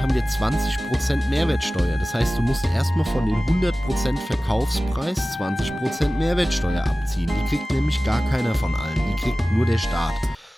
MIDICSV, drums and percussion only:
0, 0, Header, 1, 2, 480
1, 0, Start_track
1, 0, Tempo, 845070
1, 56, Time_signature, 4, 2, 24, 8
1, 5878, End_track
2, 0, Start_track
2, 0, Title_t, "Drums"
2, 54, Note_on_c, 9, 36, 107
2, 55, Note_on_c, 9, 42, 76
2, 111, Note_off_c, 9, 36, 0
2, 112, Note_off_c, 9, 42, 0
2, 199, Note_on_c, 9, 42, 57
2, 256, Note_off_c, 9, 42, 0
2, 292, Note_on_c, 9, 42, 61
2, 349, Note_off_c, 9, 42, 0
2, 443, Note_on_c, 9, 42, 53
2, 499, Note_off_c, 9, 42, 0
2, 532, Note_on_c, 9, 42, 105
2, 534, Note_on_c, 9, 36, 119
2, 540, Note_on_c, 9, 37, 125
2, 589, Note_off_c, 9, 42, 0
2, 591, Note_off_c, 9, 36, 0
2, 597, Note_off_c, 9, 37, 0
2, 688, Note_on_c, 9, 42, 57
2, 745, Note_off_c, 9, 42, 0
2, 769, Note_on_c, 9, 42, 74
2, 826, Note_off_c, 9, 42, 0
2, 922, Note_on_c, 9, 42, 52
2, 979, Note_off_c, 9, 42, 0
2, 1015, Note_on_c, 9, 36, 108
2, 1017, Note_on_c, 9, 42, 92
2, 1072, Note_off_c, 9, 36, 0
2, 1074, Note_off_c, 9, 42, 0
2, 1254, Note_on_c, 9, 36, 100
2, 1263, Note_on_c, 9, 42, 83
2, 1311, Note_off_c, 9, 36, 0
2, 1320, Note_off_c, 9, 42, 0
2, 1402, Note_on_c, 9, 42, 49
2, 1459, Note_off_c, 9, 42, 0
2, 1498, Note_on_c, 9, 36, 110
2, 1499, Note_on_c, 9, 42, 91
2, 1502, Note_on_c, 9, 37, 115
2, 1554, Note_off_c, 9, 36, 0
2, 1556, Note_off_c, 9, 42, 0
2, 1559, Note_off_c, 9, 37, 0
2, 1736, Note_on_c, 9, 42, 76
2, 1793, Note_off_c, 9, 42, 0
2, 1976, Note_on_c, 9, 36, 106
2, 1977, Note_on_c, 9, 42, 81
2, 2033, Note_off_c, 9, 36, 0
2, 2034, Note_off_c, 9, 42, 0
2, 2122, Note_on_c, 9, 42, 53
2, 2179, Note_off_c, 9, 42, 0
2, 2215, Note_on_c, 9, 42, 60
2, 2271, Note_off_c, 9, 42, 0
2, 2364, Note_on_c, 9, 42, 56
2, 2420, Note_off_c, 9, 42, 0
2, 2455, Note_on_c, 9, 42, 105
2, 2456, Note_on_c, 9, 36, 124
2, 2462, Note_on_c, 9, 37, 121
2, 2512, Note_off_c, 9, 42, 0
2, 2513, Note_off_c, 9, 36, 0
2, 2519, Note_off_c, 9, 37, 0
2, 2615, Note_on_c, 9, 42, 54
2, 2672, Note_off_c, 9, 42, 0
2, 2699, Note_on_c, 9, 42, 77
2, 2755, Note_off_c, 9, 42, 0
2, 2848, Note_on_c, 9, 42, 57
2, 2905, Note_off_c, 9, 42, 0
2, 2937, Note_on_c, 9, 36, 110
2, 2942, Note_on_c, 9, 42, 89
2, 2994, Note_off_c, 9, 36, 0
2, 2999, Note_off_c, 9, 42, 0
2, 3175, Note_on_c, 9, 36, 94
2, 3187, Note_on_c, 9, 42, 79
2, 3232, Note_off_c, 9, 36, 0
2, 3244, Note_off_c, 9, 42, 0
2, 3324, Note_on_c, 9, 42, 47
2, 3330, Note_on_c, 9, 37, 66
2, 3381, Note_off_c, 9, 42, 0
2, 3386, Note_off_c, 9, 37, 0
2, 3418, Note_on_c, 9, 36, 102
2, 3419, Note_on_c, 9, 42, 78
2, 3421, Note_on_c, 9, 37, 106
2, 3475, Note_off_c, 9, 36, 0
2, 3476, Note_off_c, 9, 42, 0
2, 3478, Note_off_c, 9, 37, 0
2, 3657, Note_on_c, 9, 42, 71
2, 3713, Note_off_c, 9, 42, 0
2, 3895, Note_on_c, 9, 36, 112
2, 3895, Note_on_c, 9, 42, 74
2, 3952, Note_off_c, 9, 36, 0
2, 3952, Note_off_c, 9, 42, 0
2, 4040, Note_on_c, 9, 42, 53
2, 4097, Note_off_c, 9, 42, 0
2, 4133, Note_on_c, 9, 42, 58
2, 4190, Note_off_c, 9, 42, 0
2, 4283, Note_on_c, 9, 42, 49
2, 4340, Note_off_c, 9, 42, 0
2, 4371, Note_on_c, 9, 42, 102
2, 4374, Note_on_c, 9, 36, 117
2, 4379, Note_on_c, 9, 37, 120
2, 4428, Note_off_c, 9, 42, 0
2, 4430, Note_off_c, 9, 36, 0
2, 4435, Note_off_c, 9, 37, 0
2, 4528, Note_on_c, 9, 42, 58
2, 4585, Note_off_c, 9, 42, 0
2, 4611, Note_on_c, 9, 42, 80
2, 4668, Note_off_c, 9, 42, 0
2, 4761, Note_on_c, 9, 42, 53
2, 4818, Note_off_c, 9, 42, 0
2, 4853, Note_on_c, 9, 36, 102
2, 4856, Note_on_c, 9, 42, 83
2, 4910, Note_off_c, 9, 36, 0
2, 4913, Note_off_c, 9, 42, 0
2, 5091, Note_on_c, 9, 36, 95
2, 5099, Note_on_c, 9, 42, 78
2, 5148, Note_off_c, 9, 36, 0
2, 5156, Note_off_c, 9, 42, 0
2, 5236, Note_on_c, 9, 42, 46
2, 5242, Note_on_c, 9, 37, 66
2, 5293, Note_off_c, 9, 42, 0
2, 5298, Note_off_c, 9, 37, 0
2, 5334, Note_on_c, 9, 36, 106
2, 5334, Note_on_c, 9, 42, 84
2, 5336, Note_on_c, 9, 37, 110
2, 5391, Note_off_c, 9, 36, 0
2, 5391, Note_off_c, 9, 42, 0
2, 5393, Note_off_c, 9, 37, 0
2, 5572, Note_on_c, 9, 46, 69
2, 5628, Note_off_c, 9, 46, 0
2, 5812, Note_on_c, 9, 36, 120
2, 5813, Note_on_c, 9, 42, 76
2, 5813, Note_on_c, 9, 69, 76
2, 5869, Note_off_c, 9, 36, 0
2, 5870, Note_off_c, 9, 42, 0
2, 5870, Note_off_c, 9, 69, 0
2, 5878, End_track
0, 0, End_of_file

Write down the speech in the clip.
haben wir 20% Mehrwertsteuer. Das heißt, du musst erstmal von den 100% Verkaufspreis 20% Mehrwertsteuer abziehen. Die kriegt nämlich gar keiner von allen. Die kriegt nur der Staat.